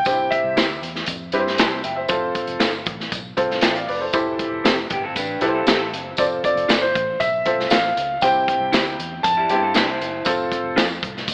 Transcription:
Already playing: grand piano G5
0.05 fingered electric bass C2, upright piano C3 C4 D4 G4 C5, kick, closed hi-hat, tambourine
0.12 upright piano E4
0.31 grand piano E5, kick, closed hi-hat
0.44 fingered electric bass C2
0.57 fingered electric bass D2, clean electric guitar E4 G4 C5 E5, snare, closed hi-hat, tambourine
0.82 fingered electric bass E2, closed hi-hat
0.96 snare
1.06 fingered electric bass F2, kick, closed hi-hat, tambourine
1.32 fingered electric bass G2, upright piano C4 E4 G4 B4, closed hi-hat
1.40 upright piano C5
1.47 snare
1.58 fingered electric bass C2, clean electric guitar E4 G4 C5 E5, upright piano A5 C6, snare, closed hi-hat, tambourine
1.84 fingered electric bass F#1, upright piano E5 G5, closed hi-hat
1.96 upright piano C5 E5
2.08 fingered electric bass F1, upright piano C4 F4 A4 C5, kick, closed hi-hat, tambourine
2.35 kick, closed hi-hat
2.47 fingered electric bass F1, closed hi-hat
2.60 fingered electric bass G1, clean electric guitar F4 A4 C5 F5, snare, closed hi-hat, tambourine
2.86 fingered electric bass A1, kick, closed hi-hat
3.00 snare
3.12 fingered electric bass B1, kick, closed hi-hat, tambourine
3.37 fingered electric bass C2, upright piano C4 F4 A4 C5, kick, closed hi-hat
3.51 snare
3.61 fingered electric bass A1, clean electric guitar F4 A4 C5 F5, upright piano E5 G5, snare, closed hi-hat, tambourine
3.76 upright piano D5 F5, closed hi-hat
3.88 fingered electric bass F1, upright piano B4 D5, open hi-hat
4.01 upright piano A4 C5
4.13 fingered electric bass E1, upright piano E3 E4 G4 A4 C5, kick, closed hi-hat, tambourine
4.39 kick, closed hi-hat
4.51 fingered electric bass E1
4.64 fingered electric bass F1, clean electric guitar C4 G4 A4 E5, snare, closed hi-hat, tambourine
4.90 fingered electric bass G1, clean electric guitar B3 G4, kick, closed hi-hat
5.04 clean electric guitar C4 A4
5.16 fingered electric bass A1, clean electric guitar D4 B4, kick, closed hi-hat, tambourine
5.41 fingered electric bass B1, upright piano E4 G4 A4 B4, clean electric guitar E4 C5, closed hi-hat
5.48 upright piano C5
5.55 clean electric guitar C4 A4
5.67 fingered electric bass A1, clean electric guitar C4 G4 A4 E5, snare, closed hi-hat, tambourine
5.92 fingered electric bass F#1, closed hi-hat
6.17 fingered electric bass F1, upright piano C4 F4 A4 C5, grand piano D5, kick, closed hi-hat, tambourine
6.44 grand piano D5, kick, closed hi-hat
6.55 fingered electric bass F1, closed hi-hat
6.69 fingered electric bass G1, clean electric guitar F4 A4 C5 F5, snare, closed hi-hat, tambourine
6.82 grand piano C5
6.95 fingered electric bass A1, kick, closed hi-hat
7.20 fingered electric bass B1, grand piano E5, kick, closed hi-hat, tambourine
7.45 upright piano C4 F4 A4 C5, kick, closed hi-hat
7.58 fingered electric bass C2, snare
7.70 fingered electric bass A1, clean electric guitar F4 A4 C5 F5, grand piano F5, snare, closed hi-hat, tambourine
7.97 fingered electric bass C#2, closed hi-hat
8.21 fingered electric bass C2, upright piano C3 C4 E4 G4 C5, grand piano G5, kick, closed hi-hat, tambourine
8.48 kick, closed hi-hat
8.60 fingered electric bass C2
8.72 fingered electric bass D2, clean electric guitar E4 G4 C5 E5, snare, closed hi-hat, tambourine
8.99 fingered electric bass E2, closed hi-hat
9.23 fingered electric bass F2, grand piano A5, kick, closed hi-hat, tambourine
9.37 clean electric guitar G3 E4
9.49 fingered electric bass G2, clean electric guitar B3 G4, upright piano C4 E4 G4 C5, closed hi-hat
9.62 clean electric guitar C4 A4
9.74 fingered electric bass C2, clean electric guitar D4 E4 G4 B4 C5 E5, snare, closed hi-hat, tambourine
9.88 clean electric guitar E4 C5
10.00 fingered electric bass F#1, closed hi-hat
10.25 fingered electric bass F1, upright piano C4 F4 A4 C5, kick, closed hi-hat, tambourine
10.52 kick, closed hi-hat
10.64 fingered electric bass F1
10.76 fingered electric bass F2, clean electric guitar F4 A4 C5 F5, snare, closed hi-hat, tambourine
11.02 fingered electric bass C2, kick, closed hi-hat
11.17 snare
11.28 fingered electric bass D2, kick, closed hi-hat, tambourine

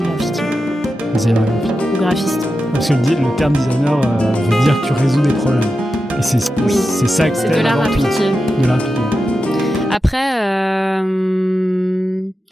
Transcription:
Already playing: tuba F2, tenor saxophone G4
0.04 grand piano D3 D4, high bongo, high conga, high timbale
0.19 tuba A#1, tenor saxophone F4, high bongo, low bongo, high conga, high timbale, low timbale
0.36 grand piano A3 A4, tenor saxophone D4, high bongo
0.52 high bongo, high conga, high timbale
0.67 grand piano F3 F4, high bongo, high conga
0.84 tenor saxophone C4, high bongo, high conga, high timbale
0.99 tuba A#1, tenor saxophone A#3, grand piano D4 D5, high conga, high timbale
1.15 low bongo, high conga, high timbale
1.25 high timbale
1.32 grand piano G#3 G#4, high conga
1.36 high timbale
1.46 tuba D#2, trombone G#3, tenor saxophone F4, low bongo, high conga, low timbale
1.63 grand piano G3 G4, low bongo, high conga
1.69 low timbale
1.79 grand piano D#3 D#4 D#5, trombone A#3, tenor saxophone G4, high bongo, high conga, maracas
1.95 high conga, high timbale, maracas
2.11 grand piano G3 G4 G5, trombone G3, tenor saxophone D#4, high bongo, high conga, high timbale, maracas
2.26 tuba A#1, grand piano D#4 D#5 D#6, high bongo, maracas
2.42 trombone D#3, tenor saxophone A#3, high bongo, high conga, high timbale, maracas
2.59 grand piano A#3 A#4 A#5, high bongo, high conga, high timbale, maracas
2.74 tuba G1, trombone D#3, grand piano G3 G4 G5, tenor saxophone C4, high bongo, low bongo, high conga, high timbale, low timbale, maracas
2.90 trombone A#3, grand piano F4 F5 F6, tenor saxophone F4, high bongo, maracas
3.06 high bongo, high conga, high timbale, maracas
3.23 grand piano A#3 A#4 A#5, high conga, maracas
3.38 high bongo, high conga, high timbale, maracas
3.54 tuba C2, grand piano E4 E5 E6, high bongo, high conga, low conga, high timbale, maracas
3.70 high bongo, high conga, maracas
3.86 grand piano A#3 A#4 A#5, high bongo, high conga, high timbale, maracas
4.02 tuba F2, grand piano G3 G4 G5, high bongo, low bongo, high conga, high timbale, maracas
4.19 trombone G3, tenor saxophone E4, high bongo, high conga, maracas
4.33 grand piano F3 F4 F5, trombone G#3, tenor saxophone F4, high bongo, high conga, maracas
4.50 trombone C4, tenor saxophone G#4, high conga, high timbale, maracas
4.66 grand piano G#3 G#4 G#5, high bongo, high conga, high timbale, maracas
4.81 tuba C2, trombone G#3, grand piano F4 F5 F6, tenor saxophone F4, high bongo, maracas
4.98 trombone F3, tenor saxophone D4, high bongo, high conga, high timbale, maracas
5.14 grand piano C4 C5 C6, tenor saxophone D#4, high bongo, high conga, high timbale, maracas
5.18 trombone G3
5.29 tuba C#2, grand piano G#3 G#4 G#5, high bongo, low bongo, high conga, high timbale, maracas
5.45 trombone G3, tenor saxophone D#4, grand piano F4 F5 F6, high bongo, high conga, maracas
5.61 trombone G#3, tenor saxophone F4, high bongo, high conga, high timbale, maracas
5.78 grand piano G#3 G#4 G#5, high conga, maracas
5.94 high bongo, high conga, high timbale, maracas
6.09 tuba C#2, grand piano F4 F5 F6, high bongo, high conga, low conga, high timbale, maracas
6.25 high bongo, high conga, maracas
6.41 grand piano B3 B4 B5, high bongo, high conga, high timbale, maracas
6.57 tuba F#2, trombone G#3, grand piano G#3 G#4 G#5, tenor saxophone D#4, high bongo, low bongo, high conga, high timbale, maracas
6.73 trombone A#3, tenor saxophone G4, high bongo, high conga, maracas
6.89 grand piano F#3 F#4 F#5, trombone C#4, tenor saxophone G#4, high bongo, high conga, maracas
7.04 trombone C#4, tenor saxophone A#4, high conga, high timbale, maracas
7.21 grand piano A#3 A#4 A#5, trombone F4, tenor saxophone C5, high bongo, high conga, high timbale, maracas
7.36 tuba A#2, grand piano F#4 F#5 F#6, high bongo, maracas
7.52 trombone C#4, tenor saxophone A#4, high bongo, high conga, high timbale, maracas
7.69 grand piano C#4 C#5 C#6, high bongo, high conga, high timbale, maracas
7.84 tuba D2, grand piano A#3 A#4 A#5, trombone C#4, high bongo, low bongo, high conga, high timbale, low timbale, maracas
7.88 tenor saxophone G#4
8.01 trombone C4, grand piano F4 F5 F6, tenor saxophone G4, high bongo, maracas
8.17 high bongo, high conga, high timbale, maracas
8.33 grand piano G#3 G#4 G#5, trombone G#3, tenor saxophone F4, high conga, maracas
8.48 high bongo, high conga, high timbale, maracas
8.63 tuba C#2, trombone G#3, tenor saxophone D#4, grand piano F4 F5 F6, high bongo, high conga, low conga, high timbale, maracas
8.80 high bongo, high conga, maracas
8.96 grand piano B3 B4 B5, high bongo, high conga, high timbale, maracas
9.11 tuba C2, trombone G#3, grand piano G#3 G#4 G#5, high bongo, low bongo, high conga, high timbale, low timbale, maracas
9.15 tenor saxophone F4
9.27 high bongo, high conga, maracas
9.43 grand piano D#3 D#4 D#5, trombone A#3, tenor saxophone G4, high bongo, high conga, maracas
9.60 high conga, high timbale, maracas
9.75 grand piano G3 G4 G5, trombone G3, tenor saxophone D#4, high bongo, high conga, high timbale, maracas
9.90 tuba G2, grand piano D#3, high bongo, maracas

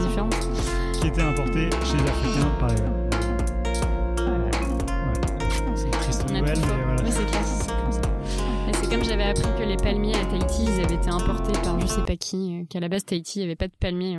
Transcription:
Already playing: sub bass F1, koto A3 F4, analog synth pad C4 F4 A4
0.06 mid tom
0.32 snare, closed hi-hat
0.41 closed hi-hat, tambourine
0.49 mid tom
0.59 kick, closed hi-hat
0.67 koto F4, closed hi-hat
0.94 closed hi-hat, tambourine
1.02 sub bass F1, kick, closed hi-hat
1.19 koto A4
1.37 closed hi-hat
1.46 mid tom
1.72 sub bass C2, koto A3, snare, closed hi-hat, high tom, reverse cymbal
1.81 snare, closed hi-hat, mid tom
1.89 koto D#4, mid tom
1.99 kick, snare, closed hi-hat
2.07 snare, closed hi-hat
2.24 sub bass F1, koto A3, mid tom
2.34 closed hi-hat, mid tom
2.42 sub bass A#1, koto A#3, analog synth pad A#3 F4 C5 C#5, kick, closed hi-hat
2.69 tambourine
2.77 closed hi-hat
2.87 mid tom
3.12 koto F4, marimba F4, snare, closed hi-hat
3.22 marimba F4, closed hi-hat, tambourine
3.30 mid tom
3.39 kick, closed hi-hat
3.47 closed hi-hat
3.65 koto A#4
3.75 closed hi-hat, tambourine
3.82 sub bass A#1, kick, closed hi-hat
4.17 koto A#3, marimba F4, closed hi-hat
4.27 mid tom
4.53 snare, closed hi-hat
4.62 marimba C#4, closed hi-hat
4.65 closed hi-hat
4.67 closed hi-hat
4.69 closed hi-hat, mid tom
4.72 closed hi-hat
4.74 closed hi-hat
4.77 sub bass F1, kick, closed hi-hat
4.80 closed hi-hat
4.87 koto F4, closed hi-hat
5.05 sub bass C2
5.15 sub bass A#1, closed hi-hat
5.22 sub bass G#1, analog synth pad G#3 D#4 A#4, kick
5.28 closed hi-hat
5.40 koto A#4
5.50 tambourine
5.58 closed hi-hat
5.67 mid tom
5.93 koto A#3, snare, closed hi-hat
6.02 closed hi-hat, tambourine
6.10 mid tom
6.20 kick, closed hi-hat
6.28 closed hi-hat
6.55 closed hi-hat, tambourine
6.63 sub bass G#1, koto F4, kick, closed hi-hat
6.66 closed hi-hat
6.69 closed hi-hat
6.98 closed hi-hat
7.08 mid tom
7.15 koto A#4
7.33 snare, closed hi-hat
7.43 closed hi-hat
7.51 mid tom
7.60 kick, closed hi-hat
7.68 sub bass A#1, koto A#3, closed hi-hat
7.86 mid tom
8.03 sub bass F#1, analog synth pad C#4 F#4, kick, closed hi-hat
8.31 tambourine
8.38 koto G#3, closed hi-hat
8.48 mid tom
8.73 marimba F4, snare, closed hi-hat
8.83 marimba F4, closed hi-hat, tambourine
8.91 koto A#4, mid tom
9.01 kick, closed hi-hat
9.09 closed hi-hat
9.26 marimba A#4
9.36 closed hi-hat, tambourine
9.44 sub bass F#1, koto A#3, marimba C#5, kick, closed hi-hat
9.79 closed hi-hat
9.88 mid tom
10.14 koto G#3, snare, closed hi-hat
10.23 closed hi-hat
10.31 mid tom
10.41 sub bass C#2, marimba C#5, kick, closed hi-hat
10.49 closed hi-hat
10.66 sub bass G#1, koto A#4
10.76 sub bass F#1, closed hi-hat
10.84 sub bass F1, analog synth pad A3 C4 F4, kick
10.89 closed hi-hat
11.11 tambourine
11.19 koto A3, closed hi-hat
11.29 mid tom
11.54 snare, closed hi-hat
11.64 closed hi-hat, tambourine
11.72 mid tom
11.75 mid tom
11.78 kick, closed hi-hat, mid tom
11.89 koto A3, closed hi-hat

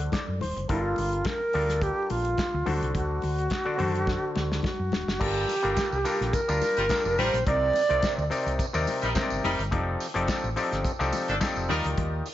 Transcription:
Already playing: clav D3 D4 F#4 A4 C5 F#5, alto flute A4
0.00 closed hi-hat
0.12 clav D5, kick, snare, clap, closed hi-hat, high conga
0.28 fingered electric bass F#2
0.41 fingered electric bass D#1, clav C5, open hi-hat, high conga
0.56 fingered electric bass F#1, closed hi-hat
0.69 fingered electric bass G1, clav G3 D4 F4 A4 A#4, alto flute F4, kick, closed hi-hat, muted conga
0.96 fingered electric bass G1, open hi-hat, muted conga
1.13 closed hi-hat
1.25 alto flute A#4, kick, snare, clap, closed hi-hat, high conga
1.53 fingered electric bass D2, clav G3 D4 F4 A4 A#4, open hi-hat
1.69 snare, closed hi-hat
1.82 alto flute G4, kick, closed hi-hat
2.10 fingered electric bass A#1, alto flute F4, open hi-hat, muted conga
2.25 closed hi-hat
2.37 kick, snare, clap, closed hi-hat, high conga
2.54 fingered electric bass D2
2.66 fingered electric bass D2, clav D3 D4 F#4 A4 C5, alto flute F#4, open hi-hat, high conga
2.82 fingered electric bass C2, closed hi-hat
2.95 fingered electric bass D2, alto flute F#4, kick, closed hi-hat, muted conga
3.22 fingered electric bass D2, open hi-hat, muted conga
3.39 closed hi-hat
3.50 kick, snare, clap, closed hi-hat, high conga
3.65 clav D3 D4 F#4 A4 D5
3.77 fingered electric bass F#2, clav D3 D4 F#4 A4 C5, open hi-hat, low conga
3.95 closed hi-hat
4.07 kick, snare
4.36 fingered electric bass D2, snare, muted conga
4.52 snare
4.63 alto flute F#4, kick, snare, high conga
4.79 fingered electric bass F#2
4.92 fingered electric bass D#1, snare, high conga
5.07 fingered electric bass F#1, snare
5.19 fingered electric bass G1, clav G3 D4 F4 A4 A#4, alto flute G4, kick, crash, muted conga
5.48 open hi-hat, tambourine, muted conga
5.63 fingered electric bass G1, clav G3 D4 F4 A4 A#4, closed hi-hat
5.76 kick, snare, clap, closed hi-hat, tambourine, high conga
5.92 fingered electric bass C2, tambourine
6.04 clav G3 D4 F4 A4 A#4, open hi-hat, tambourine
6.21 fingered electric bass A#1, snare, closed hi-hat
6.33 alto flute A#4, kick, closed hi-hat, tambourine
6.48 fingered electric bass D2, clav G3 D4 F4 G4 A#4, tambourine
6.61 open hi-hat, tambourine, muted conga
6.77 fingered electric bass G1, horn section G3 F4 A#4, closed hi-hat, tambourine
6.89 clav G3 D4 F4 A4 A#4, kick, snare, clap, closed hi-hat, tambourine, high conga
7.05 fingered electric bass F1, tambourine
7.18 fingered electric bass A1, horn section G3 F4 A#4, alto flute C5, open hi-hat, high conga
7.34 fingered electric bass A#1, closed hi-hat, tambourine
7.46 fingered electric bass C2, clav C3 C4 D#4 A#4 D5, alto flute D5, kick, closed hi-hat, muted conga
7.73 open hi-hat, tambourine, muted conga
7.89 fingered electric bass C2, clav C3 C4 D#4 A#4 D5, closed hi-hat
8.02 kick, snare, clap, closed hi-hat, tambourine, high conga
8.18 fingered electric bass D2, tambourine
8.30 clav C3 C4 D#4 A#4 D5, open hi-hat, tambourine
8.46 fingered electric bass C2, closed hi-hat, tambourine
8.59 kick, closed hi-hat, tambourine
8.73 fingered electric bass D#2, clav C3 C4 D#4 A#4 D5, tambourine
8.87 open hi-hat, tambourine, muted conga
9.01 fingered electric bass A#1, horn section G3 D#4 A#4, closed hi-hat, tambourine
9.15 clav C3 C4 D#4 A#4 C5, kick, snare, clap, closed hi-hat, tambourine, high conga
9.23 clav D5
9.30 fingered electric bass G1, tambourine
9.44 fingered electric bass F1, horn section G3 D#4 A#4, open hi-hat, high conga
9.59 fingered electric bass G1, closed hi-hat, tambourine
9.71 fingered electric bass F1, clav F3 C4 D#4 G4 A4 D5, kick, closed hi-hat, muted conga
10.00 open hi-hat, tambourine
10.14 fingered electric bass F1, clav F3 C4 D#4 G4 A4 D5, closed hi-hat
10.28 kick, snare, clap, closed hi-hat, tambourine, high conga
10.44 fingered electric bass A1, tambourine
10.56 clav F3 C4 D#4 G4 A4 D5, open hi-hat, tambourine
10.72 fingered electric bass G1, snare, closed hi-hat, tambourine
10.85 kick, closed hi-hat, tambourine
10.99 fingered electric bass C2, clav F3 C4 D#4 G4 A4 D5, tambourine
11.13 open hi-hat, tambourine, muted conga
11.28 fingered electric bass G1, horn section D#3 D4 A4, closed hi-hat
11.40 clav F3 C4 D#4 G4 A4 D5, kick, snare, clap, closed hi-hat, tambourine, high conga
11.56 fingered electric bass F1, tambourine
11.69 fingered electric bass D#2, clav D#3 D#4 F4 G4 D5, horn section G3 D#4 A#4, open hi-hat, high conga
11.84 fingered electric bass D2, closed hi-hat, tambourine
11.97 fingered electric bass D#2, kick, closed hi-hat, muted conga
12.26 open hi-hat, tambourine

